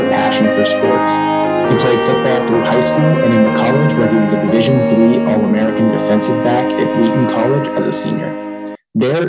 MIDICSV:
0, 0, Header, 1, 5, 480
1, 0, Start_track
1, 0, Key_signature, -4, "major"
1, 0, Tempo, 801068
1, 22, Time_signature, 3, 2, 24, 8
1, 982, Tempo, 882353
1, 1462, Tempo, 934579
1, 1942, Tempo, 1025641
1, 2422, Tempo, 1123596
1, 2902, Tempo, 1065719
1, 4320, End_track
2, 0, Start_track
2, 0, Title_t, "Violin"
2, 0, Program_c, 0, 40
2, 31, Note_on_c, 0, 72, 56
2, 264, Note_on_c, 0, 75, 66
2, 273, Note_off_c, 0, 72, 0
2, 506, Note_on_c, 0, 68, 54
2, 515, Note_off_c, 0, 75, 0
2, 989, Note_off_c, 0, 68, 0
2, 992, Note_on_c, 0, 70, 54
2, 1466, Note_on_c, 0, 72, 54
2, 1473, Note_off_c, 0, 70, 0
2, 2422, Note_on_c, 0, 73, 45
2, 2428, Note_off_c, 0, 72, 0
2, 2787, Note_off_c, 0, 73, 0
2, 2905, Note_on_c, 0, 63, 46
2, 4320, Note_off_c, 0, 63, 0
2, 4320, End_track
3, 0, Start_track
3, 0, Title_t, "Grand piano"
3, 0, Program_c, 1, 0
3, 0, Control_c, 1, 64, 127
3, 31, Control_c, 1, 64, 0
3, 32, Note_on_c, 1, 44, 54
3, 141, Control_c, 1, 64, 127
3, 145, Note_on_c, 1, 60, 42
3, 260, Note_on_c, 1, 63, 42
3, 329, Note_off_c, 1, 60, 0
3, 380, Note_on_c, 1, 60, 43
3, 446, Note_off_c, 1, 63, 0
3, 490, Note_off_c, 1, 44, 0
3, 499, Note_on_c, 1, 44, 49
3, 567, Note_off_c, 1, 60, 0
3, 613, Note_on_c, 1, 51, 45
3, 737, Note_on_c, 1, 63, 47
3, 808, Note_off_c, 1, 51, 0
3, 865, Note_on_c, 1, 60, 44
3, 934, Note_off_c, 1, 63, 0
3, 971, Note_off_c, 1, 44, 0
3, 984, Note_on_c, 1, 37, 53
3, 986, Note_off_c, 1, 60, 0
3, 992, Control_c, 1, 64, 0
3, 1082, Control_c, 1, 64, 127
3, 1100, Note_on_c, 1, 61, 41
3, 1218, Note_on_c, 1, 65, 41
3, 1291, Note_off_c, 1, 61, 0
3, 1341, Note_on_c, 1, 61, 43
3, 1413, Note_off_c, 1, 65, 0
3, 1448, Note_off_c, 1, 37, 0
3, 1463, Note_off_c, 1, 61, 0
3, 1464, Note_on_c, 1, 39, 51
3, 1473, Control_c, 1, 64, 0
3, 1549, Control_c, 1, 64, 127
3, 1582, Note_on_c, 1, 60, 40
3, 1705, Note_on_c, 1, 63, 40
3, 1771, Note_off_c, 1, 60, 0
3, 1821, Note_on_c, 1, 60, 41
3, 1896, Note_off_c, 1, 63, 0
3, 1941, Note_off_c, 1, 39, 0
3, 1948, Note_on_c, 1, 39, 42
3, 2013, Note_off_c, 1, 60, 0
3, 2061, Note_on_c, 1, 51, 38
3, 2179, Note_on_c, 1, 63, 36
3, 2251, Note_off_c, 1, 51, 0
3, 2300, Note_on_c, 1, 60, 35
3, 2373, Note_off_c, 1, 63, 0
3, 2411, Note_off_c, 1, 39, 0
3, 2422, Note_on_c, 1, 39, 41
3, 2423, Note_off_c, 1, 60, 0
3, 2433, Control_c, 1, 64, 0
3, 2538, Note_on_c, 1, 61, 29
3, 2543, Control_c, 1, 64, 127
3, 2659, Note_on_c, 1, 63, 30
3, 2737, Note_off_c, 1, 61, 0
3, 2784, Note_on_c, 1, 61, 30
3, 2854, Note_off_c, 1, 63, 0
3, 2887, Note_off_c, 1, 39, 0
3, 2901, Note_off_c, 1, 61, 0
3, 2902, Note_on_c, 1, 44, 35
3, 2913, Control_c, 1, 64, 0
3, 2934, Note_on_c, 1, 56, 36
3, 2966, Note_on_c, 1, 60, 37
3, 2998, Note_on_c, 1, 63, 36
3, 3013, Control_c, 1, 64, 127
3, 3030, Note_on_c, 1, 68, 34
3, 3060, Note_on_c, 1, 75, 34
3, 4320, Note_off_c, 1, 44, 0
3, 4320, Note_off_c, 1, 56, 0
3, 4320, Note_off_c, 1, 60, 0
3, 4320, Note_off_c, 1, 63, 0
3, 4320, Note_off_c, 1, 68, 0
3, 4320, Note_off_c, 1, 75, 0
3, 4320, End_track
4, 0, Start_track
4, 0, Title_t, "Viola"
4, 0, Program_c, 2, 41
4, 0, Note_on_c, 2, 60, 74
4, 492, Note_off_c, 2, 60, 0
4, 498, Note_on_c, 2, 63, 77
4, 863, Note_on_c, 2, 65, 68
4, 872, Note_off_c, 2, 63, 0
4, 983, Note_on_c, 2, 67, 76
4, 991, Note_off_c, 2, 65, 0
4, 1339, Note_on_c, 2, 65, 66
4, 1348, Note_off_c, 2, 67, 0
4, 1466, Note_on_c, 2, 63, 68
4, 1473, Note_off_c, 2, 65, 0
4, 1698, Note_on_c, 2, 60, 71
4, 1706, Note_off_c, 2, 63, 0
4, 1944, Note_on_c, 2, 58, 64
4, 1951, Note_off_c, 2, 60, 0
4, 2181, Note_on_c, 2, 56, 60
4, 2188, Note_off_c, 2, 58, 0
4, 2424, Note_on_c, 2, 58, 55
4, 2430, Note_off_c, 2, 56, 0
4, 2901, Note_off_c, 2, 58, 0
4, 2903, Note_on_c, 2, 60, 54
4, 4320, Note_off_c, 2, 60, 0
4, 4320, End_track
5, 0, Start_track
5, 0, Title_t, "Cello"
5, 0, Program_c, 3, 42
5, 22, Note_on_c, 3, 60, 61
5, 256, Note_on_c, 3, 56, 55
5, 265, Note_off_c, 3, 60, 0
5, 475, Note_off_c, 3, 56, 0
5, 479, Note_on_c, 3, 60, 64
5, 977, Note_on_c, 3, 58, 66
5, 986, Note_off_c, 3, 60, 0
5, 1938, Note_on_c, 3, 56, 53
5, 1945, Note_off_c, 3, 58, 0
5, 2423, Note_on_c, 3, 55, 43
5, 2429, Note_off_c, 3, 56, 0
5, 2663, Note_off_c, 3, 55, 0
5, 2906, Note_on_c, 3, 56, 42
5, 4320, Note_off_c, 3, 56, 0
5, 4320, End_track
0, 0, End_of_file